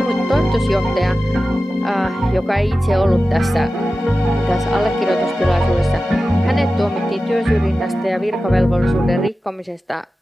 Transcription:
Already playing: F#3 A#3 G#4 A#4 C5 C6
0.00 C4 F#4 C5
0.17 C4 F#4 A#4
0.32 G#1 C4 F#4 A#4
0.67 muted clean electric guitar stroke
0.84 C4 F#4 A#4
1.00 G#1, muted clean electric guitar stroke
1.34 A#1 F#3 A#3 C4 F#4 A#4
1.53 muted clean electric guitar stroke
1.69 muted clean electric guitar stroke
1.88 muted clean electric guitar stroke
2.03 C4 F#4 A#4, muted fingered electric bass stroke
2.22 A#1 C4 F#4 A#4
2.37 muted clean electric guitar stroke
2.56 F#1, muted clean electric guitar stroke
2.71 F1 C4 F#4 C5
2.90 C4 F#4 A#4
3.04 F#1 F3 G#3 A#3 C#4 A#4 F#5
3.39 A#3 F4 G#4
3.73 A#3 F4 G#4
3.93 muted fingered electric bass stroke
4.07 G#1 A#4, muted clean electric guitar stroke
4.25 A#3 F4 G#4
4.40 muted clean electric guitar stroke
4.59 muted clean electric guitar stroke
4.74 A#3 F4 G#4
4.93 muted clean electric guitar stroke
5.08 A#3 F4 A#4 D#5
5.42 F1 C#5, muted clean electric guitar stroke
5.61 A#3 F4 A#4
5.77 F#1
6.10 F3 G#3 A#3 F4 G#4, muted fingered electric bass stroke
6.30 F#2
6.44 A#3 F4 G#4
6.78 muted clean electric guitar stroke
6.96 A#3 F4 G#4
7.11 muted clean electric guitar stroke
7.31 muted clean electric guitar stroke
7.45 D#2 A#3 F4 G#4
7.65 muted clean electric guitar stroke
7.80 A#3 F4 A#4
8.14 muted clean electric guitar stroke
8.33 A#3 F4 A#4
8.48 G#1 C#3 F#3 G#3 A#3 D#4 A#4
8.82 C#4 F#4 G#4
9.16 C#4 F#4 G#4

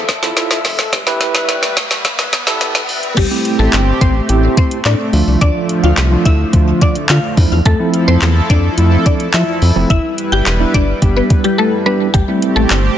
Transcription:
Already playing: F3 A4 E5, riser
0.09 kick, snare, closed hi-hat
0.23 F2 E4 F4 A4, snare, closed hi-hat
0.37 snare, closed hi-hat
0.51 snare
0.65 F1, snare, open hi-hat
0.79 snare
0.93 G1 G3 G4 B4, kick, snare, closed hi-hat
1.06 E4 G4 B4, snare
1.21 snare, closed hi-hat
1.35 G1, snare
1.49 G1, snare, closed hi-hat
1.63 snare
1.77 kick, snare, closed hi-hat
1.91 snare
2.05 kick, snare, closed hi-hat
2.19 E1, snare
2.33 kick, snare, closed hi-hat
2.47 G1 E4 G4 A4, snare, closed hi-hat
2.61 snare, closed hi-hat
2.75 snare
2.89 G1, open hi-hat
3.03 closed hi-hat
3.17 A1 G3 A3 C4 G4, kick, closed hi-hat, crash
3.31 A3 C4 E4 G4
3.45 closed hi-hat
3.59 A1 A3 A4
3.73 G1, snare, clap, closed hi-hat
4.01 A1 C4 C5, kick, closed hi-hat
4.29 A1 A3 C4 E4 G4, closed hi-hat
4.57 C4 C5, kick, closed hi-hat
4.71 closed hi-hat
4.85 A2 D4 D5, snare, clap, closed hi-hat
5.13 D2 D3 F3 A3 D4 F4, open hi-hat
5.27 C2
5.41 D2 D4 D5, kick, closed hi-hat
5.69 closed hi-hat
5.83 D2 F4 F5
5.97 C2, snare, clap, closed hi-hat
6.11 F3 A3 D4 F4
6.25 D2 E4 E5, kick, closed hi-hat
6.53 D2 F3 A3 D4 F4, kick, closed hi-hat
6.81 D4 D5, kick, closed hi-hat
6.95 closed hi-hat
7.09 D3 F4 F5, snare, clap, closed hi-hat
7.37 F2 F3 A3 D4 E4, kick, open hi-hat
7.52 E2
7.65 F2 F3 A3 E4 A4, kick, closed hi-hat
7.79 F3 A3 C4 E4
7.94 closed hi-hat
8.08 F2 C4 C5
8.22 E2, snare, clap, closed hi-hat
8.50 F2 D4 D5, kick, closed hi-hat
8.78 F2 F3 A3 C4 E4, closed hi-hat
9.06 D4 D5, kick, closed hi-hat
9.20 closed hi-hat
9.34 F3 E4 E5, snare, clap, closed hi-hat
9.62 F2, open hi-hat
9.76 F1 F3 A3 C4 E4
9.90 G1 G3 E4 B4 E5, kick, closed hi-hat
10.18 closed hi-hat
10.32 G1 G4 G5
10.46 E1, snare, clap, closed hi-hat
10.60 G3 B3 D4 E4
10.74 G1 D4 D5, kick, closed hi-hat
11.02 G1 G3 B3 D4 G4, kick, closed hi-hat
11.17 B3 B4
11.30 kick, closed hi-hat
11.44 G3 G4, closed hi-hat
11.58 A3 A4
11.86 G3 B3 D4 G4 B4
12.14 A1 G3 A3 C4 G4, kick, closed hi-hat
12.28 G3 A3 C4 E4
12.42 closed hi-hat
12.56 A1 A3 A4
12.70 G1, snare, clap, closed hi-hat

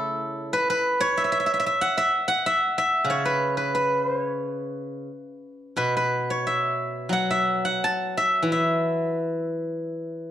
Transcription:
Already playing: C#3 A3 C#4 E4 A4 B4 C#5 E5
0.53 B4
0.70 B4
1.01 C#5
1.17 E5
1.24 E5
1.32 E5
1.40 E5
1.46 E5
1.54 E5
1.60 E5
1.66 E5
1.81 F#5
1.97 E5
2.28 F#5
2.46 E5
2.78 E5
3.04 C#3
3.10 C#5
3.25 B4
3.57 B4
3.75 B4
4.05 C5
4.24 C#5
5.77 B2 B4
5.97 B4
6.30 C#5
6.47 E5
7.09 F#3 F#5
7.31 E5
7.65 F#5
7.84 A5
8.17 E5
8.43 E3
8.52 E5

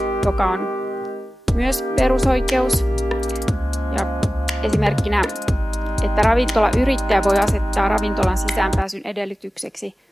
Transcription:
Already playing: G#1 D#3 G#3 C4 G4
0.23 G#1, kick, closed hi-hat
1.48 D#1 D#3 A#3 C#4 G4, kick, closed hi-hat
1.73 closed hi-hat
1.98 D#1, closed hi-hat
2.23 D#1, kick, closed hi-hat
2.48 A#1, finger snap, closed hi-hat
2.61 D#1
2.73 A#1, kick, closed hi-hat
2.98 closed hi-hat
3.11 cross-stick
3.23 closed hi-hat
3.29 closed hi-hat
3.36 closed hi-hat
3.42 closed hi-hat
3.48 C#2 F3 G#3, kick, closed hi-hat
3.73 closed hi-hat
3.98 closed hi-hat
4.23 C#2, kick, closed hi-hat
4.48 finger snap, closed hi-hat
4.73 C#3, kick, closed hi-hat
4.86 cross-stick
4.98 C#2, kick, closed hi-hat
5.23 cross-stick, closed hi-hat
5.29 closed hi-hat
5.36 closed hi-hat
5.42 closed hi-hat
5.48 G#1 G3 C4 D#4, kick, closed hi-hat
5.73 closed hi-hat
5.98 G#1, closed hi-hat
6.23 G#1, kick, closed hi-hat
6.48 finger snap, closed hi-hat
6.73 G#1, kick, closed hi-hat
6.98 closed hi-hat
7.11 cross-stick
7.23 closed hi-hat
7.30 closed hi-hat
7.36 closed hi-hat
7.42 closed hi-hat
7.48 G#1, kick, closed hi-hat
7.73 closed hi-hat
7.98 closed hi-hat
8.23 G#1, kick, closed hi-hat
8.48 finger snap, closed hi-hat
8.73 G#1, kick, closed hi-hat

